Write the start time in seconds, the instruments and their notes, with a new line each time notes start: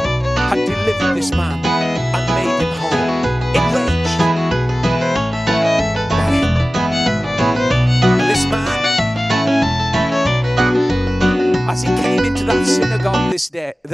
0.04 upright bass B1, steel-string acoustic guitar B2, fiddle D5
0.22 fiddle C#5
0.36 steel-string acoustic guitar F#3 B3 D4 F#4, mandolin B3 F#4 D5 F#5, five-string banjo B3 F#4, fiddle A4
0.53 steel-string acoustic guitar D4 F#4, fiddle B4
0.67 upright bass F#1, steel-string acoustic guitar G#2, fiddle D5
1.00 steel-string acoustic guitar F#2, mandolin B3 F#4 D5 F#5, five-string banjo B3 F#4
1.32 steel-string acoustic guitar E2, upright bass E2, five-string banjo B3
1.50 five-string banjo G#4
1.63 steel-string acoustic guitar E3 G#3 B3 E4, mandolin B3 E4 B4 G#5, five-string banjo B4, fiddle F#5
1.81 five-string banjo G#4, fiddle D#5
1.95 upright bass B1, steel-string acoustic guitar B2, five-string banjo E4, fiddle E5
2.14 five-string banjo B3
2.27 steel-string acoustic guitar E3 G#3 B3 E4, mandolin B3 E4 B4 G#5, five-string banjo E4
2.45 steel-string acoustic guitar B3 E4, five-string banjo G#4, fiddle C#5
2.60 steel-string acoustic guitar E2, upright bass E2, five-string banjo B3, fiddle B4
2.77 five-string banjo E4, fiddle A4
2.91 steel-string acoustic guitar E3 G#3 B3 E4, mandolin B3 E4 B4 G#5, five-string banjo B3, fiddle G#4
3.08 fiddle F#4, five-string banjo G#4
3.23 upright bass B1, steel-string acoustic guitar B2, fiddle G#4, five-string banjo B4
3.41 five-string banjo G#4, fiddle B4
3.55 steel-string acoustic guitar E3 G#3 B3 E4, mandolin B3 E4 B4 G#5, five-string banjo E4, fiddle D5
3.72 steel-string acoustic guitar B3 E4, five-string banjo B4, fiddle C#5
3.87 steel-string acoustic guitar E2, upright bass E2, five-string banjo B3, fiddle B4
4.05 five-string banjo E4, fiddle A4
4.18 steel-string acoustic guitar E3 G#3 B3 E4, mandolin B3 E4 B4 G#5, five-string banjo B3, fiddle G#4
4.36 fiddle F#4, five-string banjo G#4
4.51 upright bass B1, steel-string acoustic guitar B2, fiddle G#4, five-string banjo B4
4.69 five-string banjo G#4, fiddle A4
4.83 steel-string acoustic guitar E3 G#3 B3 E4, mandolin B3 E4 B4 G#5, five-string banjo E4, fiddle B4
5.01 five-string banjo B4, fiddle C5
5.15 upright bass A1, steel-string acoustic guitar A2, five-string banjo C#4, fiddle C#5
5.33 five-string banjo A4, fiddle E5
5.46 steel-string acoustic guitar E3 A3 C#4 E4, mandolin A3 E4 C#5 A5, five-string banjo B4, fiddle F#5
5.64 five-string banjo C#4, fiddle D#5
5.78 upright bass G#1, steel-string acoustic guitar E2, five-string banjo A4, fiddle E5
5.96 fiddle A4, five-string banjo B4
6.10 upright bass F#1, steel-string acoustic guitar E3 A3 C#4 E4, mandolin A3 E4 C#5 A5, five-string banjo A4, fiddle C#5
6.27 steel-string acoustic guitar C#4 E4, five-string banjo E4, fiddle D5
6.42 upright bass E1, steel-string acoustic guitar E2, five-string banjo B3
6.60 five-string banjo E4
6.74 upright bass F#1, steel-string acoustic guitar E3 G#3 B3 E4, mandolin B3 E4 B4 G#5, five-string banjo B3
6.92 five-string banjo G#4, fiddle F#5
7.06 upright bass G#1, steel-string acoustic guitar B2, five-string banjo B4, fiddle E5
7.24 five-string banjo G#4, fiddle D5
7.37 upright bass A1, steel-string acoustic guitar E3 G#3 B3 E4, mandolin B3 E4 B4 G#5, five-string banjo E4, fiddle C#5
7.55 steel-string acoustic guitar B3 E4, five-string banjo B4, fiddle C5
7.70 upright bass B1, steel-string acoustic guitar B2, five-string banjo B3, fiddle D5
7.88 fiddle F#5
8.02 steel-string acoustic guitar F#3 B3 D4 F#4, mandolin B3 F#4 D5 F#5, five-string banjo B4, fiddle E5
8.19 five-string banjo B3, steel-string acoustic guitar D4 F#4, fiddle G#5
8.34 upright bass F#1, steel-string acoustic guitar C#3, five-string banjo F#4, fiddle F#5
8.52 five-string banjo B4, fiddle B4
8.66 steel-string acoustic guitar B2, mandolin B3 F#4 D5 F#5, five-string banjo F#4, fiddle D5
8.84 five-string banjo F#4, fiddle F#5
8.98 upright bass A1, steel-string acoustic guitar A2, five-string banjo A3, fiddle E5
9.16 five-string banjo E4, fiddle F5
9.30 steel-string acoustic guitar E3 A3 C#4 E4, mandolin A3 E4 C#5 A5, five-string banjo A4, fiddle F#5
9.47 five-string banjo C#4, steel-string acoustic guitar C#4 E4, fiddle G#5
9.62 upright bass E1, steel-string acoustic guitar E2, five-string banjo E4, fiddle A5
9.80 five-string banjo A4
9.93 steel-string acoustic guitar E3 A3 C#4 E4, mandolin A3 E4 C#5 A5, five-string banjo C#4, fiddle E5
10.11 five-string banjo A4, fiddle C#5
10.25 upright bass B1, steel-string acoustic guitar B2, five-string banjo F#3, fiddle D5
10.44 five-string banjo F#4, fiddle B4
10.57 steel-string acoustic guitar F#3 B3 D4 F#4, mandolin B3 F#4 D5 F#5, five-string banjo F#4, fiddle G#4
10.75 five-string banjo B3, steel-string acoustic guitar D4 F#4, fiddle A4
10.89 upright bass F#1, steel-string acoustic guitar F#2, five-string banjo F#4, fiddle B4
11.07 five-string banjo F#4
11.20 steel-string acoustic guitar F#3 B3 D4 F#4, mandolin B3 F#4 D5 F#5, five-string banjo B3
11.40 five-string banjo F#4
11.54 upright bass B1, steel-string acoustic guitar B2, five-string banjo F#4
11.85 steel-string acoustic guitar F#3 B3 D4 F#4, five-string banjo F#4
12.04 five-string banjo D5
12.18 upright bass F#1, steel-string acoustic guitar F#2, five-string banjo B4
12.35 five-string banjo B3
12.50 steel-string acoustic guitar F#3 B3 D4 F#4, five-string banjo B4
12.67 steel-string acoustic guitar D4 F#4, five-string banjo B4
12.82 upright bass B1, steel-string acoustic guitar B2, five-string banjo F#4
13.00 five-string banjo F#4
13.14 steel-string acoustic guitar F#3 B3 D4 F#4, five-string banjo D4